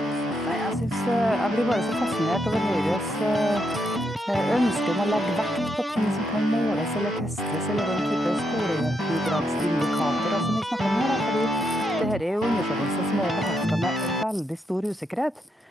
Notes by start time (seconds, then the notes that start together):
Already playing: D3 A3 D4
0.31 E2 B2 E3
0.51 A2 E3 A3
0.71 E2 B2
0.91 G2 D3 G3
1.32 E2 B2 E3
1.51 D3 A3 D4
1.72 G5
1.92 E2 B2 E3 E5
2.12 A2 E3 A3 D5
2.33 E2 B2 B4
2.52 G2 D3 G3 A4
2.74 A4
2.94 E2 B2 E3
3.14 D3 A3 D4
3.35 G5
3.53 E2 B2 E3 E5
3.74 A2 E3 A3 D5
3.95 E2 B2 B4
4.16 A#4
4.35 G2 D3 G3 A4
4.56 E2 B2 E3 G4
4.76 D3 A3 D4
5.16 E2 B2 E3
5.36 A2 E3 A3
5.57 E2 B2
5.96 G2 D3 G3
6.17 E2 B2 E3
6.37 D3 A3 D4
6.77 E2 B2 E3
6.97 A2 E3 A3
7.17 E2 B2
7.38 G2 D3 G3
7.78 E2 B2 E3 E5
7.97 D3 A3 D4 E5
8.38 E2 B2 E3 G5
8.58 A2 E3 A3 G5
8.79 E2 B2
8.99 G2 D3 G3
9.39 E2 B2 E3
9.59 D3 A3 D4
9.82 D5
10.00 E2 B2 E3
10.19 A2 E3 A3
10.40 E2 B2
10.62 B4
10.80 G2 D3 G3 A4
11.01 E2 B2 E3 G4
11.20 D3 A3 D4 A4
11.61 E2 B2 E3
11.80 A2 E3 A3
12.02 E2 B2
12.42 G2 D3 G3
12.61 A2 E3 A3
12.81 G2 D3 G3
13.22 A2 E3 A3
13.30 A5
13.42 D3 A3 D4 B5
13.57 A5
13.62 A2 E3
13.70 A5
13.82 C3 G3 C4 B5
13.96 A5
14.10 A5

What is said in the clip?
Nei, jeg, synes, eh, jeg blir bare så fascinert over Høyres uh ønske om å legge vekt på ting som kan måles eller testes, eller den type skolebidragsindikatorer som vi snakker om her. Da, fordi dette er jo undersøkelser som er behefta med veldig stor usikkerhet.